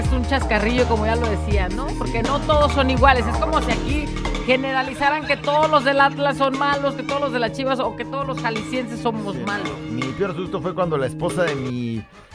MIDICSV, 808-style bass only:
0, 0, Header, 1, 2, 480
1, 0, Start_track
1, 0, Tempo, 365854
1, 63, Time_signature, 4, 2, 24, 8
1, 15352, End_track
2, 0, Start_track
2, 0, Title_t, "808-style bass"
2, 0, Program_c, 0, 38
2, 0, Note_on_c, 0, 39, 98
2, 524, Note_off_c, 0, 39, 0
2, 540, Note_on_c, 0, 34, 101
2, 1003, Note_off_c, 0, 34, 0
2, 1020, Note_on_c, 0, 39, 93
2, 1963, Note_off_c, 0, 39, 0
2, 1979, Note_on_c, 0, 27, 96
2, 3403, Note_off_c, 0, 27, 0
2, 3421, Note_on_c, 0, 39, 99
2, 4363, Note_off_c, 0, 39, 0
2, 4383, Note_on_c, 0, 34, 98
2, 4845, Note_off_c, 0, 34, 0
2, 4858, Note_on_c, 0, 27, 95
2, 5562, Note_off_c, 0, 27, 0
2, 5578, Note_on_c, 0, 27, 96
2, 5802, Note_off_c, 0, 27, 0
2, 15352, End_track
0, 0, End_of_file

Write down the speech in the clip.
es un chascarrillo, como ya lo decía, ¿no? Sí, sí, Porque no, no. todos son iguales. No, es como si aquí generalizaran que todos los del Atlas son malos, que todos los de las Chivas o que todos los jaliscienses somos Sí, malos. Mi peor susto fue cuando la esposa de mi